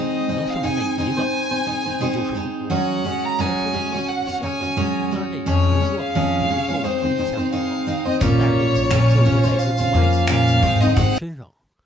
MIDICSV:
0, 0, Header, 1, 5, 480
1, 0, Start_track
1, 0, Key_signature, -5, "minor"
1, 0, Tempo, 688863
1, 1881, Time_signature, 4, 2, 24, 8
1, 7792, End_track
2, 0, Start_track
2, 0, Title_t, "Violin"
2, 0, Program_c, 0, 40
2, 0, Note_on_c, 0, 75, 67
2, 348, Note_on_c, 0, 77, 73
2, 359, Note_off_c, 0, 75, 0
2, 450, Note_on_c, 0, 80, 80
2, 461, Note_off_c, 0, 77, 0
2, 685, Note_off_c, 0, 80, 0
2, 691, Note_on_c, 0, 80, 88
2, 1619, Note_off_c, 0, 80, 0
2, 1900, Note_on_c, 0, 78, 76
2, 2266, Note_on_c, 0, 82, 79
2, 2277, Note_off_c, 0, 78, 0
2, 2373, Note_on_c, 0, 80, 85
2, 2384, Note_off_c, 0, 82, 0
2, 2844, Note_on_c, 0, 78, 72
2, 2855, Note_off_c, 0, 80, 0
2, 3084, Note_off_c, 0, 78, 0
2, 3088, Note_on_c, 0, 80, 66
2, 3538, Note_off_c, 0, 80, 0
2, 3819, Note_on_c, 0, 73, 80
2, 4158, Note_off_c, 0, 73, 0
2, 4188, Note_on_c, 0, 77, 82
2, 4769, Note_on_c, 0, 72, 74
2, 4779, Note_off_c, 0, 77, 0
2, 5244, Note_off_c, 0, 72, 0
2, 5248, Note_on_c, 0, 77, 72
2, 5592, Note_off_c, 0, 77, 0
2, 5619, Note_on_c, 0, 75, 72
2, 5718, Note_off_c, 0, 75, 0
2, 5722, Note_on_c, 0, 73, 86
2, 6683, Note_on_c, 0, 77, 86
2, 6693, Note_off_c, 0, 73, 0
2, 7162, Note_off_c, 0, 77, 0
2, 7170, Note_on_c, 0, 77, 84
2, 7533, Note_on_c, 0, 75, 83
2, 7543, Note_off_c, 0, 77, 0
2, 7638, Note_off_c, 0, 75, 0
2, 7642, Note_on_c, 0, 78, 105
2, 7792, Note_off_c, 0, 78, 0
2, 7792, End_track
3, 0, Start_track
3, 0, Title_t, "Steel-string acoustic guitar"
3, 0, Program_c, 1, 25
3, 0, Note_on_c, 1, 56, 62
3, 0, Note_on_c, 1, 60, 73
3, 0, Note_on_c, 1, 63, 73
3, 0, Note_on_c, 1, 72, 74
3, 187, Note_off_c, 1, 56, 0
3, 194, Note_off_c, 1, 63, 0
3, 195, Note_on_c, 1, 56, 44
3, 197, Note_off_c, 1, 60, 0
3, 202, Note_off_c, 1, 72, 0
3, 202, Note_on_c, 1, 63, 57
3, 205, Note_on_c, 1, 60, 52
3, 211, Note_on_c, 1, 72, 53
3, 431, Note_off_c, 1, 56, 0
3, 433, Note_off_c, 1, 63, 0
3, 437, Note_off_c, 1, 60, 0
3, 438, Note_off_c, 1, 72, 0
3, 439, Note_on_c, 1, 56, 64
3, 441, Note_on_c, 1, 63, 63
3, 445, Note_on_c, 1, 60, 60
3, 447, Note_on_c, 1, 72, 69
3, 671, Note_off_c, 1, 56, 0
3, 675, Note_off_c, 1, 63, 0
3, 679, Note_on_c, 1, 56, 51
3, 683, Note_off_c, 1, 60, 0
3, 683, Note_off_c, 1, 72, 0
3, 684, Note_on_c, 1, 63, 56
3, 690, Note_on_c, 1, 60, 53
3, 692, Note_on_c, 1, 72, 53
3, 805, Note_off_c, 1, 72, 0
3, 810, Note_off_c, 1, 60, 0
3, 812, Note_off_c, 1, 56, 0
3, 813, Note_on_c, 1, 72, 48
3, 814, Note_off_c, 1, 63, 0
3, 818, Note_on_c, 1, 60, 38
3, 825, Note_on_c, 1, 63, 37
3, 1043, Note_off_c, 1, 72, 0
3, 1048, Note_off_c, 1, 60, 0
3, 1051, Note_on_c, 1, 72, 43
3, 1054, Note_off_c, 1, 63, 0
3, 1056, Note_on_c, 1, 60, 40
3, 1062, Note_on_c, 1, 63, 39
3, 1154, Note_off_c, 1, 63, 0
3, 1159, Note_on_c, 1, 56, 53
3, 1160, Note_off_c, 1, 60, 0
3, 1160, Note_off_c, 1, 72, 0
3, 1162, Note_on_c, 1, 63, 48
3, 1169, Note_on_c, 1, 60, 52
3, 1170, Note_on_c, 1, 72, 53
3, 1283, Note_off_c, 1, 72, 0
3, 1289, Note_off_c, 1, 60, 0
3, 1291, Note_on_c, 1, 72, 43
3, 1292, Note_off_c, 1, 56, 0
3, 1293, Note_off_c, 1, 63, 0
3, 1297, Note_on_c, 1, 60, 40
3, 1304, Note_on_c, 1, 63, 41
3, 1392, Note_off_c, 1, 63, 0
3, 1395, Note_off_c, 1, 60, 0
3, 1397, Note_on_c, 1, 56, 68
3, 1398, Note_off_c, 1, 72, 0
3, 1400, Note_on_c, 1, 63, 77
3, 1403, Note_on_c, 1, 60, 75
3, 1406, Note_on_c, 1, 72, 83
3, 1627, Note_off_c, 1, 56, 0
3, 1634, Note_off_c, 1, 63, 0
3, 1636, Note_on_c, 1, 56, 53
3, 1642, Note_off_c, 1, 60, 0
3, 1642, Note_on_c, 1, 63, 53
3, 1644, Note_off_c, 1, 72, 0
3, 1650, Note_on_c, 1, 60, 58
3, 1652, Note_on_c, 1, 72, 62
3, 1873, Note_off_c, 1, 56, 0
3, 1879, Note_on_c, 1, 54, 67
3, 1881, Note_off_c, 1, 60, 0
3, 1881, Note_off_c, 1, 63, 0
3, 1881, Note_on_c, 1, 56, 71
3, 1884, Note_on_c, 1, 61, 77
3, 1884, Note_on_c, 1, 66, 62
3, 1885, Note_off_c, 1, 72, 0
3, 1888, Note_on_c, 1, 73, 77
3, 2110, Note_off_c, 1, 56, 0
3, 2115, Note_off_c, 1, 61, 0
3, 2119, Note_off_c, 1, 66, 0
3, 2119, Note_on_c, 1, 56, 49
3, 2120, Note_off_c, 1, 54, 0
3, 2123, Note_on_c, 1, 61, 56
3, 2125, Note_off_c, 1, 73, 0
3, 2127, Note_on_c, 1, 66, 57
3, 2134, Note_on_c, 1, 73, 56
3, 2353, Note_off_c, 1, 56, 0
3, 2358, Note_off_c, 1, 66, 0
3, 2360, Note_off_c, 1, 61, 0
3, 2360, Note_on_c, 1, 54, 74
3, 2361, Note_off_c, 1, 73, 0
3, 2361, Note_on_c, 1, 56, 66
3, 2366, Note_on_c, 1, 66, 68
3, 2368, Note_on_c, 1, 61, 68
3, 2370, Note_on_c, 1, 73, 75
3, 2587, Note_off_c, 1, 56, 0
3, 2595, Note_off_c, 1, 61, 0
3, 2595, Note_on_c, 1, 56, 52
3, 2599, Note_off_c, 1, 66, 0
3, 2599, Note_off_c, 1, 73, 0
3, 2601, Note_off_c, 1, 54, 0
3, 2603, Note_on_c, 1, 61, 49
3, 2607, Note_on_c, 1, 66, 61
3, 2607, Note_on_c, 1, 73, 52
3, 2724, Note_off_c, 1, 73, 0
3, 2731, Note_off_c, 1, 56, 0
3, 2732, Note_on_c, 1, 73, 46
3, 2734, Note_off_c, 1, 66, 0
3, 2735, Note_off_c, 1, 61, 0
3, 2743, Note_on_c, 1, 66, 42
3, 2747, Note_on_c, 1, 61, 40
3, 2966, Note_off_c, 1, 73, 0
3, 2975, Note_off_c, 1, 66, 0
3, 2975, Note_on_c, 1, 73, 46
3, 2981, Note_off_c, 1, 61, 0
3, 2984, Note_on_c, 1, 66, 39
3, 2990, Note_on_c, 1, 61, 35
3, 3076, Note_off_c, 1, 61, 0
3, 3080, Note_off_c, 1, 66, 0
3, 3080, Note_on_c, 1, 56, 45
3, 3083, Note_off_c, 1, 73, 0
3, 3085, Note_on_c, 1, 61, 51
3, 3089, Note_on_c, 1, 66, 52
3, 3092, Note_on_c, 1, 73, 55
3, 3202, Note_off_c, 1, 73, 0
3, 3207, Note_off_c, 1, 66, 0
3, 3210, Note_on_c, 1, 73, 45
3, 3213, Note_off_c, 1, 56, 0
3, 3215, Note_on_c, 1, 66, 37
3, 3216, Note_off_c, 1, 61, 0
3, 3225, Note_on_c, 1, 61, 42
3, 3315, Note_off_c, 1, 61, 0
3, 3319, Note_off_c, 1, 66, 0
3, 3319, Note_off_c, 1, 73, 0
3, 3321, Note_on_c, 1, 54, 59
3, 3321, Note_on_c, 1, 56, 59
3, 3323, Note_on_c, 1, 61, 62
3, 3327, Note_on_c, 1, 73, 70
3, 3328, Note_on_c, 1, 66, 72
3, 3554, Note_off_c, 1, 56, 0
3, 3559, Note_off_c, 1, 61, 0
3, 3562, Note_off_c, 1, 54, 0
3, 3562, Note_off_c, 1, 66, 0
3, 3563, Note_on_c, 1, 56, 52
3, 3565, Note_off_c, 1, 73, 0
3, 3567, Note_on_c, 1, 61, 51
3, 3571, Note_on_c, 1, 66, 53
3, 3574, Note_on_c, 1, 73, 58
3, 3798, Note_off_c, 1, 56, 0
3, 3801, Note_off_c, 1, 61, 0
3, 3804, Note_off_c, 1, 73, 0
3, 3806, Note_on_c, 1, 41, 65
3, 3806, Note_on_c, 1, 53, 69
3, 3806, Note_on_c, 1, 56, 70
3, 3807, Note_off_c, 1, 66, 0
3, 3809, Note_on_c, 1, 61, 76
3, 3813, Note_on_c, 1, 73, 74
3, 3815, Note_on_c, 1, 68, 72
3, 4037, Note_off_c, 1, 56, 0
3, 4040, Note_off_c, 1, 61, 0
3, 4045, Note_off_c, 1, 41, 0
3, 4045, Note_off_c, 1, 53, 0
3, 4046, Note_on_c, 1, 56, 52
3, 4047, Note_off_c, 1, 68, 0
3, 4048, Note_off_c, 1, 73, 0
3, 4049, Note_on_c, 1, 61, 48
3, 4056, Note_on_c, 1, 68, 49
3, 4059, Note_on_c, 1, 73, 60
3, 4279, Note_off_c, 1, 56, 0
3, 4283, Note_off_c, 1, 61, 0
3, 4286, Note_on_c, 1, 41, 70
3, 4287, Note_off_c, 1, 68, 0
3, 4287, Note_off_c, 1, 73, 0
3, 4287, Note_on_c, 1, 53, 71
3, 4287, Note_on_c, 1, 56, 67
3, 4292, Note_on_c, 1, 61, 69
3, 4295, Note_on_c, 1, 68, 68
3, 4295, Note_on_c, 1, 73, 75
3, 4515, Note_off_c, 1, 56, 0
3, 4522, Note_off_c, 1, 61, 0
3, 4523, Note_on_c, 1, 56, 57
3, 4525, Note_off_c, 1, 41, 0
3, 4525, Note_off_c, 1, 53, 0
3, 4526, Note_off_c, 1, 68, 0
3, 4530, Note_off_c, 1, 73, 0
3, 4530, Note_on_c, 1, 61, 53
3, 4534, Note_on_c, 1, 68, 58
3, 4540, Note_on_c, 1, 73, 51
3, 4648, Note_off_c, 1, 73, 0
3, 4655, Note_off_c, 1, 56, 0
3, 4655, Note_off_c, 1, 68, 0
3, 4656, Note_on_c, 1, 73, 45
3, 4659, Note_off_c, 1, 61, 0
3, 4664, Note_on_c, 1, 68, 45
3, 4669, Note_on_c, 1, 61, 40
3, 4671, Note_on_c, 1, 56, 43
3, 4758, Note_off_c, 1, 56, 0
3, 4764, Note_off_c, 1, 73, 0
3, 4766, Note_on_c, 1, 56, 55
3, 4767, Note_off_c, 1, 61, 0
3, 4768, Note_off_c, 1, 68, 0
3, 4769, Note_on_c, 1, 63, 52
3, 4773, Note_on_c, 1, 60, 58
3, 4776, Note_on_c, 1, 72, 57
3, 4883, Note_off_c, 1, 72, 0
3, 4891, Note_on_c, 1, 72, 43
3, 4892, Note_off_c, 1, 60, 0
3, 4897, Note_off_c, 1, 56, 0
3, 4899, Note_off_c, 1, 63, 0
3, 4900, Note_on_c, 1, 60, 41
3, 4909, Note_on_c, 1, 63, 36
3, 5001, Note_off_c, 1, 63, 0
3, 5001, Note_off_c, 1, 72, 0
3, 5003, Note_on_c, 1, 56, 46
3, 5006, Note_off_c, 1, 60, 0
3, 5010, Note_on_c, 1, 63, 48
3, 5015, Note_on_c, 1, 60, 54
3, 5020, Note_on_c, 1, 72, 56
3, 5127, Note_off_c, 1, 72, 0
3, 5133, Note_off_c, 1, 60, 0
3, 5135, Note_off_c, 1, 56, 0
3, 5135, Note_on_c, 1, 72, 45
3, 5139, Note_off_c, 1, 63, 0
3, 5141, Note_on_c, 1, 60, 42
3, 5150, Note_on_c, 1, 63, 35
3, 5236, Note_off_c, 1, 63, 0
3, 5241, Note_off_c, 1, 60, 0
3, 5242, Note_off_c, 1, 72, 0
3, 5243, Note_on_c, 1, 56, 66
3, 5245, Note_on_c, 1, 63, 60
3, 5249, Note_on_c, 1, 60, 63
3, 5250, Note_on_c, 1, 72, 73
3, 5473, Note_off_c, 1, 56, 0
3, 5477, Note_off_c, 1, 63, 0
3, 5481, Note_on_c, 1, 56, 65
3, 5482, Note_off_c, 1, 60, 0
3, 5486, Note_on_c, 1, 63, 55
3, 5487, Note_off_c, 1, 72, 0
3, 5490, Note_on_c, 1, 60, 65
3, 5495, Note_on_c, 1, 72, 58
3, 5602, Note_off_c, 1, 72, 0
3, 5611, Note_on_c, 1, 72, 50
3, 5612, Note_off_c, 1, 60, 0
3, 5614, Note_off_c, 1, 56, 0
3, 5617, Note_off_c, 1, 63, 0
3, 5620, Note_on_c, 1, 60, 43
3, 5626, Note_on_c, 1, 63, 44
3, 5719, Note_on_c, 1, 46, 87
3, 5721, Note_off_c, 1, 63, 0
3, 5721, Note_off_c, 1, 72, 0
3, 5722, Note_on_c, 1, 58, 73
3, 5723, Note_on_c, 1, 61, 87
3, 5725, Note_off_c, 1, 60, 0
3, 5728, Note_on_c, 1, 65, 80
3, 6194, Note_off_c, 1, 46, 0
3, 6201, Note_off_c, 1, 58, 0
3, 6202, Note_off_c, 1, 65, 0
3, 6203, Note_off_c, 1, 61, 0
3, 6203, Note_on_c, 1, 46, 70
3, 6210, Note_on_c, 1, 58, 75
3, 6210, Note_on_c, 1, 61, 79
3, 6211, Note_on_c, 1, 65, 79
3, 6435, Note_off_c, 1, 58, 0
3, 6441, Note_off_c, 1, 61, 0
3, 6443, Note_off_c, 1, 46, 0
3, 6444, Note_on_c, 1, 58, 65
3, 6447, Note_off_c, 1, 65, 0
3, 6449, Note_on_c, 1, 61, 70
3, 6455, Note_on_c, 1, 65, 68
3, 6456, Note_on_c, 1, 72, 74
3, 6566, Note_off_c, 1, 72, 0
3, 6575, Note_off_c, 1, 58, 0
3, 6575, Note_off_c, 1, 65, 0
3, 6575, Note_on_c, 1, 72, 52
3, 6578, Note_off_c, 1, 61, 0
3, 6584, Note_on_c, 1, 65, 50
3, 6590, Note_on_c, 1, 61, 42
3, 6808, Note_off_c, 1, 72, 0
3, 6815, Note_off_c, 1, 65, 0
3, 6816, Note_on_c, 1, 72, 54
3, 6822, Note_off_c, 1, 61, 0
3, 6823, Note_on_c, 1, 65, 48
3, 6830, Note_on_c, 1, 61, 48
3, 6921, Note_off_c, 1, 61, 0
3, 6923, Note_off_c, 1, 72, 0
3, 6926, Note_on_c, 1, 58, 59
3, 6927, Note_off_c, 1, 65, 0
3, 6930, Note_on_c, 1, 61, 61
3, 6937, Note_on_c, 1, 65, 58
3, 6937, Note_on_c, 1, 72, 55
3, 7162, Note_off_c, 1, 58, 0
3, 7162, Note_off_c, 1, 61, 0
3, 7164, Note_off_c, 1, 65, 0
3, 7167, Note_on_c, 1, 46, 73
3, 7169, Note_off_c, 1, 72, 0
3, 7170, Note_on_c, 1, 58, 73
3, 7171, Note_on_c, 1, 61, 73
3, 7172, Note_on_c, 1, 65, 80
3, 7178, Note_on_c, 1, 72, 87
3, 7401, Note_off_c, 1, 58, 0
3, 7404, Note_off_c, 1, 46, 0
3, 7404, Note_on_c, 1, 56, 58
3, 7406, Note_off_c, 1, 61, 0
3, 7407, Note_off_c, 1, 65, 0
3, 7410, Note_off_c, 1, 72, 0
3, 7411, Note_on_c, 1, 60, 63
3, 7411, Note_on_c, 1, 63, 62
3, 7417, Note_on_c, 1, 72, 55
3, 7525, Note_off_c, 1, 72, 0
3, 7534, Note_on_c, 1, 72, 46
3, 7535, Note_off_c, 1, 56, 0
3, 7536, Note_off_c, 1, 60, 0
3, 7538, Note_off_c, 1, 63, 0
3, 7544, Note_on_c, 1, 60, 56
3, 7550, Note_on_c, 1, 63, 43
3, 7639, Note_off_c, 1, 63, 0
3, 7642, Note_off_c, 1, 72, 0
3, 7644, Note_off_c, 1, 60, 0
3, 7644, Note_on_c, 1, 56, 82
3, 7647, Note_on_c, 1, 63, 82
3, 7653, Note_on_c, 1, 60, 78
3, 7654, Note_on_c, 1, 72, 89
3, 7792, Note_off_c, 1, 56, 0
3, 7792, Note_off_c, 1, 60, 0
3, 7792, Note_off_c, 1, 63, 0
3, 7792, Note_off_c, 1, 72, 0
3, 7792, End_track
4, 0, Start_track
4, 0, Title_t, "Upright bass"
4, 0, Program_c, 2, 32
4, 5723, Note_on_c, 2, 34, 90
4, 6067, Note_off_c, 2, 34, 0
4, 6098, Note_on_c, 2, 34, 87
4, 6417, Note_off_c, 2, 34, 0
4, 6444, Note_on_c, 2, 34, 91
4, 6895, Note_off_c, 2, 34, 0
4, 6925, Note_on_c, 2, 41, 81
4, 7406, Note_on_c, 2, 32, 88
4, 7417, Note_off_c, 2, 41, 0
4, 7792, Note_off_c, 2, 32, 0
4, 7792, End_track
5, 0, Start_track
5, 0, Title_t, "Drums"
5, 5721, Note_on_c, 9, 82, 72
5, 5722, Note_on_c, 9, 36, 99
5, 5791, Note_off_c, 9, 82, 0
5, 5792, Note_off_c, 9, 36, 0
5, 5858, Note_on_c, 9, 82, 42
5, 5928, Note_off_c, 9, 82, 0
5, 6097, Note_on_c, 9, 82, 51
5, 6167, Note_off_c, 9, 82, 0
5, 6203, Note_on_c, 9, 82, 56
5, 6206, Note_on_c, 9, 26, 84
5, 6272, Note_off_c, 9, 82, 0
5, 6276, Note_off_c, 9, 26, 0
5, 6335, Note_on_c, 9, 82, 45
5, 6405, Note_off_c, 9, 82, 0
5, 6572, Note_on_c, 9, 82, 52
5, 6642, Note_off_c, 9, 82, 0
5, 6681, Note_on_c, 9, 82, 71
5, 6750, Note_off_c, 9, 82, 0
5, 6809, Note_on_c, 9, 82, 57
5, 6878, Note_off_c, 9, 82, 0
5, 7052, Note_on_c, 9, 82, 47
5, 7122, Note_off_c, 9, 82, 0
5, 7158, Note_on_c, 9, 82, 63
5, 7160, Note_on_c, 9, 26, 97
5, 7227, Note_off_c, 9, 82, 0
5, 7229, Note_off_c, 9, 26, 0
5, 7298, Note_on_c, 9, 82, 57
5, 7368, Note_off_c, 9, 82, 0
5, 7405, Note_on_c, 9, 36, 73
5, 7474, Note_off_c, 9, 36, 0
5, 7537, Note_on_c, 9, 82, 46
5, 7607, Note_off_c, 9, 82, 0
5, 7640, Note_on_c, 9, 82, 76
5, 7642, Note_on_c, 9, 36, 105
5, 7710, Note_off_c, 9, 82, 0
5, 7711, Note_off_c, 9, 36, 0
5, 7792, End_track
0, 0, End_of_file